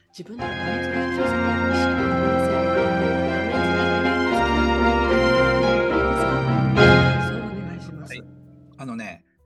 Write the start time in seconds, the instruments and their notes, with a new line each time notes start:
0.39 timpani F2, double bass section F2, cello section G#3, french horn section C4 F4, bassoon C4, viola section C4 F4, violin section G#4 F5 G#5, oboe C5, flute G#6
0.66 viola section C4 F4, violin section G#4 F5
0.92 cello section C4, viola section C4 F4, violin section G#4 F5 C6
1.18 double bass section F2, cello section A#3, viola section C4 F4, violin section G#4 F5 A#5, oboe C5, flute F6
1.45 viola section C4 F4, violin section G#4 F5
1.71 cello section G#3, viola section C4 F4, violin section G#4 F5 G#5
1.96 timpani F2, double bass section F2, cello section G3, viola section C4 G4, french horn section E4, violin section A#4 E5 G5, flute E6
2.23 viola section C4 G4, violin section A#4 E5
2.49 viola section C4 G4, violin section A#4 E5
2.74 double bass section F2, viola section C4 G4, violin section A#4 E5, oboe A#4, flute G6
3.00 viola section C4 G4, oboe A#4, violin section A#4 E5
3.26 viola section C4 G4, violin section A#4 E5, oboe C5
3.51 double bass section F2, cello section G#3, bassoon G#3, viola section C4 F4, french horn section C4 F4, violin section G#4 F5 G#5, oboe C5, flute F6
3.77 viola section C4 F4, violin section G#4 F5
4.04 cello section C4, viola section C4 F4, violin section G#4 F5 C6
4.29 double bass section C#2, bassoon G3, cello section A#3, viola section A#3 F4, french horn section A#3, violin section F4 F5 A#5, oboe A#4
4.55 viola section A#3 F4, violin section F4 F5
4.82 viola section A#3 F4, cello section A#3, violin section F4 F5 A#5
5.08 double bass section C2, bassoon F3, viola section A#3 F4, cello section C4, violin section G4 C5 C6, oboe A#4
5.36 viola section A#3 F4, violin section G4 C5
5.63 cello section G#3, viola section A#3 F4, violin section G4 C5 G#5
5.90 double bass section C2, timpani C3, cello section G3, bassoon G3, viola section A#3 E4, french horn section E4, violin section G4 C5 G5, oboe A#4, flute E6
6.00 timpani C3
6.08 timpani C3
6.16 timpani C3, viola section A#3 E4
6.20 timpani C3, violin section G4 C5
6.32 timpani C3
6.41 timpani C3
6.47 timpani C3, viola section A#3 E4, violin section G4 C5
6.57 timpani C3
6.65 timpani C3
6.76 timpani F2, double bass section F2, viola section G#3 F4, cello section G#3, bassoon G#3, french horn section C4 F4, violin section G#4 C5 G#5, oboe C5, flute F6